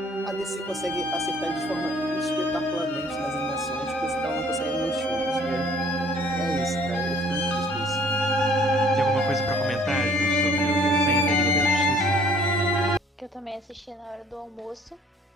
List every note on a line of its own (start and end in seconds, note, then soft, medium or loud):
0.00 0.60 G3 soft
0.00 0.28 G4 soft
0.00 0.69 F6 medium
0.27 0.70 B4 soft
0.68 3.05 C2 medium
0.68 3.05 D#4 medium
0.68 1.52 G5 medium
0.68 1.50 G6 medium
1.49 1.91 F5 medium
1.49 2.28 G#6 medium
1.90 3.12 D#5 medium
2.27 2.50 G6 medium
2.48 2.71 G#6 medium
2.69 2.88 G6 medium
2.89 3.09 F6 medium
3.07 5.33 D#2 medium
3.07 7.66 C4 medium
3.07 3.50 G5 medium
3.07 4.24 D#6 medium
3.48 3.88 G#5 medium
3.87 4.26 G5 medium
4.23 4.61 F5 medium
4.23 4.62 F6 medium
4.60 5.02 D#5 medium
4.60 5.39 G6 medium
5.00 5.41 G5 medium
5.38 7.66 F2 medium
5.38 5.78 F5 medium
5.38 6.16 G#6 medium
5.79 6.19 G#5 medium
6.17 6.59 G5 medium
6.17 6.92 A#6 medium
6.57 6.96 F5 medium
6.94 7.71 G#5 medium
6.94 7.31 G#6 medium
7.32 7.52 G6 medium
7.51 7.71 D#6 medium
7.70 9.84 G#2 medium
7.70 9.83 C4 medium
7.70 9.19 G#5 medium
7.70 8.82 F6 loud
9.17 9.54 F5 medium
9.17 9.84 G#6 loud
9.53 9.89 D#5 medium
9.87 11.95 F#2 medium
9.87 11.96 D4 medium
9.87 10.59 D5 medium
9.87 10.90 C7 loud
10.57 11.28 A5 loud
10.93 11.30 D7 loud
11.28 11.67 F#5 medium
11.28 12.02 C7 loud
11.65 12.02 A5 loud
12.00 12.97 G2 medium
12.00 12.97 F4 medium
12.00 12.40 G5 medium
12.00 12.97 B6 loud
12.38 12.73 F5 medium
12.74 12.97 G#5 medium